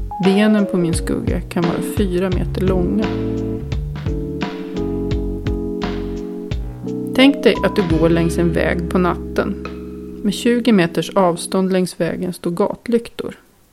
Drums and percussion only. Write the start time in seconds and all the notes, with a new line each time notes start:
0.23 snare, closed hi-hat
0.58 shaker
0.93 kick, closed hi-hat
1.27 kick, shaker
1.62 snare, closed hi-hat
1.97 kick, closed hi-hat, shaker
2.32 kick, closed hi-hat
2.67 kick, shaker
3.02 snare, closed hi-hat
3.37 shaker
3.72 kick, closed hi-hat
3.96 snare
4.06 kick, shaker
4.41 snare, closed hi-hat
4.77 closed hi-hat, shaker
5.11 kick, closed hi-hat
5.47 kick, closed hi-hat, shaker
5.82 snare, closed hi-hat
6.17 shaker
6.51 kick, closed hi-hat
6.88 shaker
7.22 closed hi-hat
7.56 closed hi-hat, shaker
7.79 snare
7.90 kick, crash
9.65 cross-stick